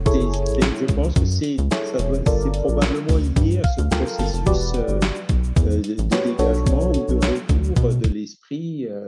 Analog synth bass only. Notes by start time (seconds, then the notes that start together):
0.06 F#1
0.48 A1
0.89 C#2
1.16 F#2
1.58 C#2
1.99 E1
2.26 G1
2.68 A#1
3.09 D2
3.36 G2
3.78 D2
3.91 D2
4.19 G1
4.33 F1
4.47 E1
4.88 G1
5.29 B1
5.56 E2
5.98 A1
6.39 B1
7.09 B1
7.49 D2
7.76 B2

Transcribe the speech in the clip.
je pense que c'est probablement lié à ce processus de, dégagement ou de retour de l'esprit